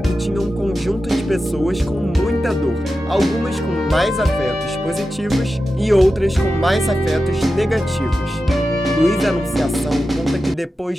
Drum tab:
HH |x-x-x-x-x-x-|x-x-x-x-x-x-|x-x-x-x-x-x-|x-x-x-x-x-x-|
SD |----o-o-----|----o-o-----|----o-o-----|----o-o-----|
BD |o---------o-|o---------o-|o---------o-|o---------o-|

HH |------------|
SD |o-o-o-oooooo|
BD |o-----------|